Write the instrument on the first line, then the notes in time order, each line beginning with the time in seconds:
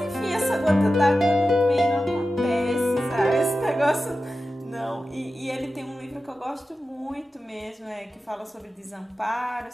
nylon-string guitar
Already playing: G2 F4 C5 F5
0.14 C4
0.41 C5
0.67 G2
0.94 B4
1.21 F5
1.49 B4
1.78 F5
2.07 F4
2.37 B3
2.68 B4
2.96 C3
3.10 E4
3.18 G4
3.25 C5
3.31 E5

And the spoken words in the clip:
enfim, essa gota d'água não vem, não acontece, sabe? Esse negócio não. E, e, ele tem um livro que eu gosto muito mesmo, é, que fala sobre desamparo,